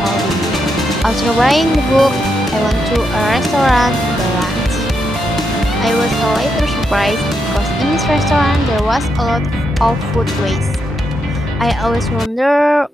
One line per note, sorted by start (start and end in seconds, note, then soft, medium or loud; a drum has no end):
0.00 0.23 A2 medium
0.00 0.53 C3 medium
0.00 0.54 F3 medium
0.00 0.54 A3 medium
0.00 0.55 C4 medium
0.00 0.97 F4 medium
0.00 1.00 A4 medium
0.00 1.00 C5 medium
0.00 0.24 F5 medium
0.00 0.97 A5 medium
0.04 0.29 F3 medium
0.04 0.28 A3 medium
0.04 0.27 C4 medium
0.04 snare medium
0.18 snare medium
0.28 0.50 F2 medium
0.28 0.53 F3 medium
0.28 0.54 A3 medium
0.28 0.54 C4 medium
0.28 snare medium
0.42 snare medium
0.53 0.74 D2 medium
0.53 1.00 F2 medium
0.53 1.00 C3 medium
0.53 0.78 F3 loud
0.53 0.77 A3 medium
0.53 0.75 C4 loud
0.53 0.76 D5 medium
0.53 snare medium
0.66 snare medium
0.77 0.88 D2 medium
0.77 1.01 F3 medium
0.77 1.00 A3 medium
0.77 1.00 C4 medium
0.77 1.01 C5 medium
0.77 snare loud
0.90 snare medium
1.01 1.22 G2 loud
1.01 1.49 G2 loud
1.01 1.50 D3 medium
1.01 1.27 G3 loud
1.01 1.26 B3 medium
1.01 8.75 D4 medium
1.01 1.25 D4 loud
1.01 2.95 G4 medium
1.01 2.94 B4 medium
1.01 1.27 D5 loud
1.01 2.94 G5 medium
1.01 kick loud
1.01 crash loud
1.25 1.51 G3 medium
1.25 1.51 B3 medium
1.25 1.52 D4 medium
1.25 1.50 F5 loud
1.25 open hi-hat medium
1.39 1.65 D2 medium
1.50 1.99 G2 medium
1.50 1.98 D3 loud
1.50 1.75 G3 medium
1.50 1.74 B3 loud
1.50 1.74 D4 medium
1.50 1.98 G5 loud
1.50 snare loud
1.50 open hi-hat medium
1.63 1.73 B2 medium
1.74 1.99 G3 medium
1.74 2.00 B3 medium
1.74 2.02 D4 medium
1.74 kick medium
1.74 open hi-hat medium
1.88 2.18 B2 medium
1.99 2.47 D3 medium
1.99 2.24 G3 medium
1.99 2.23 B3 medium
1.99 2.23 D4 medium
1.99 2.44 G5 loud
1.99 open hi-hat medium
2.12 snare soft
2.23 2.44 G2 loud
2.23 2.48 G3 medium
2.23 2.48 B3 medium
2.23 2.50 D4 medium
2.23 snare soft
2.23 open hi-hat medium
2.47 2.69 E2 medium
2.47 2.95 G2 loud
2.47 2.95 D3 medium
2.47 2.73 G3 loud
2.47 2.72 B3 loud
2.47 2.71 D4 loud
2.47 2.98 E5 loud
2.47 snare loud
2.47 open hi-hat medium
2.71 2.82 E2 loud
2.71 2.96 G3 medium
2.71 2.95 B3 medium
2.71 2.98 D4 medium
2.71 kick medium
2.71 open hi-hat medium
2.95 3.17 A#1 loud
2.95 3.43 A#2 medium
2.95 3.45 D3 medium
2.95 3.23 F3 medium
2.95 3.21 A#3 medium
2.95 3.21 D4 medium
2.95 6.81 F4 medium
2.95 4.89 A#4 medium
2.95 3.46 D5 medium
2.95 6.81 F5 medium
2.95 kick loud
2.95 open hi-hat medium
3.20 3.46 F3 medium
3.20 3.46 A#3 medium
3.20 3.47 D4 medium
3.20 open hi-hat medium
3.33 3.57 F2 medium
3.44 3.93 A#2 medium
3.44 3.92 D3 medium
3.44 3.71 F3 loud
3.44 3.69 A#3 loud
3.44 3.69 D4 loud
3.44 4.13 F5 medium
3.44 snare loud
3.44 open hi-hat medium
3.57 3.67 D2 loud
3.57 snare soft
3.69 3.93 F3 medium
3.69 3.94 A#3 medium
3.69 3.95 D4 medium
3.69 kick medium
3.69 open hi-hat medium
3.81 4.12 D2 medium
3.93 4.41 D3 medium
3.93 4.19 F3 medium
3.93 4.18 A#3 medium
3.93 4.17 D4 medium
3.93 open hi-hat medium
4.17 4.38 A#1 loud
4.17 4.42 F3 medium
4.17 4.42 A#3 medium
4.17 4.44 D4 medium
4.17 snare soft
4.17 open hi-hat medium
4.41 4.63 G1 medium
4.41 4.89 A#2 loud
4.41 4.89 D3 medium
4.41 4.67 F3 medium
4.41 4.66 A#3 loud
4.41 4.66 D4 loud
4.41 4.65 D5 medium
4.41 snare loud
4.41 open hi-hat medium
4.65 4.76 G1 loud
4.65 4.90 F3 medium
4.65 4.89 A#3 medium
4.65 4.92 D4 medium
4.65 4.90 C5 medium
4.65 kick medium
4.65 open hi-hat medium
4.89 5.10 D2 loud
4.89 5.37 D3 medium
4.89 5.15 F3 medium
4.89 5.14 A3 medium
4.89 5.14 D4 loud
4.89 6.82 A4 medium
4.89 5.15 D5 loud
4.89 kick loud
4.89 open hi-hat medium
5.14 5.38 F3 medium
5.14 5.39 A3 medium
5.14 5.40 D4 medium
5.14 5.60 F5 loud
5.14 open hi-hat medium
5.27 5.52 A1 medium
5.38 5.86 D3 medium
5.38 5.64 F3 loud
5.38 5.63 A3 medium
5.38 5.63 D4 loud
5.38 snare loud
5.38 open hi-hat medium
5.51 5.61 G2 medium
5.51 snare soft
5.63 5.87 F3 medium
5.63 5.88 A3 medium
5.63 5.90 D4 medium
5.63 6.12 G5 loud
5.63 kick medium
5.63 open hi-hat medium
5.75 6.06 G2 medium
5.87 6.34 D3 medium
5.87 6.12 F3 medium
5.87 6.11 A3 medium
5.87 6.10 D4 medium
5.87 open hi-hat medium
5.99 snare soft
6.10 6.31 D2 loud
6.10 6.35 F3 medium
6.10 6.36 A3 medium
6.10 6.37 D4 medium
6.10 6.35 F5 loud
6.10 snare soft
6.10 open hi-hat medium
6.35 6.56 C2 medium
6.35 6.83 D3 medium
6.35 6.61 F3 medium
6.35 6.60 A3 loud
6.35 6.59 D4 loud
6.35 6.59 E5 loud
6.35 snare loud
6.35 open hi-hat medium
6.59 6.70 C2 loud
6.59 6.84 F3 medium
6.59 6.83 A3 medium
6.59 6.86 D4 medium
6.59 6.85 D5 medium
6.59 kick medium
6.59 open hi-hat medium
6.83 7.05 G1 loud
6.83 7.32 G2 medium
6.83 7.32 D3 medium
6.83 7.09 G3 medium
6.83 7.08 B3 medium
6.83 7.07 D4 loud
6.83 8.77 G4 medium
6.83 8.77 B4 medium
6.83 7.09 E5 loud
6.83 8.77 G5 medium
6.83 kick loud
6.83 open hi-hat medium
7.07 7.33 G3 medium
7.07 7.33 B3 medium
7.07 7.34 D4 medium
7.07 7.32 D5 medium
7.07 open hi-hat medium
7.20 7.44 D2 medium
7.31 7.82 G2 medium
7.31 7.80 D3 loud
7.31 7.58 G3 loud
7.31 7.57 B3 loud
7.31 7.56 D4 medium
7.31 7.55 E5 medium
7.31 snare loud
7.31 open hi-hat medium
7.44 7.55 B1 medium
7.44 snare soft
7.56 7.81 G3 medium
7.56 7.82 B3 medium
7.56 7.83 D4 medium
7.56 7.80 F5 loud
7.56 kick medium
7.56 open hi-hat medium
7.69 8.00 B1 medium
7.80 8.29 D3 medium
7.80 8.07 G3 medium
7.80 8.06 B3 medium
7.80 8.05 D4 medium
7.80 8.51 G5 medium
7.80 high tom medium
7.93 high tom medium
8.06 8.27 G1 loud
8.06 8.30 G3 medium
8.06 8.30 B3 medium
8.06 8.31 D4 medium
8.18 mid tom medium
8.30 8.51 E1 medium
8.30 8.77 G2 medium
8.30 8.78 D3 medium
8.30 8.56 G3 medium
8.30 8.55 B3 loud
8.30 8.54 D4 medium
8.30 mid tom medium
8.55 8.65 E1 medium
8.55 8.79 G3 medium
8.55 8.78 B3 medium
8.55 8.78 D4 medium
8.55 floor tom medium
8.66 floor tom medium
8.78 9.00 G1 loud
8.78 10.75 G2 medium
8.78 9.02 G2 medium
8.78 9.02 D3 loud
8.78 9.02 G3 medium
8.78 kick loud
8.78 floor tom medium
9.03 9.25 G2 medium
9.03 9.26 D3 medium
9.03 9.52 B3 medium
9.03 floor tom medium
9.15 9.46 G1 medium
9.15 floor tom medium
9.27 9.49 G2 medium
9.27 9.50 D3 medium
9.27 9.77 D4 medium
9.52 9.73 E1 medium
9.52 9.74 G2 medium
9.52 9.74 D3 medium
9.52 10.26 B3 medium
9.76 9.97 B1 medium
9.76 9.99 G2 medium
9.76 9.99 D3 medium
9.76 10.50 D4 medium
9.76 kick loud
9.76 floor tom medium
9.76 mid tom medium
9.88 floor tom medium
9.88 mid tom medium
10.01 10.23 G2 medium
10.01 10.23 D3 medium
10.01 11.23 G3 medium
10.01 mid tom medium
10.14 10.52 D2 medium
10.14 floor tom medium
10.27 10.49 G2 medium
10.27 10.49 D3 medium
10.27 10.49 G3 medium
10.27 10.98 B3 medium
10.27 snare medium
10.38 mid tom medium
10.50 10.71 E1 medium
10.50 10.72 G2 medium
10.50 10.72 D3 medium
10.50 11.22 D4 medium
10.50 floor tom medium
10.74 10.95 G1 loud
10.74 10.96 G2 medium
10.74 11.96 G2 medium
10.74 10.97 D3 medium
10.74 kick loud
10.74 floor tom medium
10.98 11.20 G2 medium
10.98 11.20 D3 medium
10.98 11.46 B3 medium
10.98 kick medium
10.98 floor tom medium
11.11 11.31 E1 medium
11.11 floor tom medium
11.22 11.44 G2 medium
11.22 11.45 D3 medium
11.22 11.71 D4 medium
11.35 floor tom medium
11.47 11.57 G1 medium
11.47 11.69 G2 medium
11.47 11.69 D3 medium
11.47 12.19 B3 medium
11.70 12.02 G1 medium
11.70 11.93 G2 medium
11.70 11.93 D3 medium
11.70 12.26 D4 medium
11.70 kick loud
11.70 floor tom medium
11.70 mid tom medium
11.83 floor tom medium
11.83 mid tom medium
11.95 12.17 G2 medium
11.95 12.17 D3 medium
11.95 12.26 G3 medium
11.95 floor tom medium
11.95 mid tom medium
12.07 12.26 B1 medium
12.07 floor tom medium
12.18 12.26 G2 medium
12.18 12.26 D3 medium
12.18 12.26 G3 medium
12.18 12.26 B3 medium
12.18 snare medium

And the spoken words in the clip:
holding. After buying the book, I went to a restaurant to buy lunch. I was a little surprised because in this restaurant there was a lot of food waste. I always wonder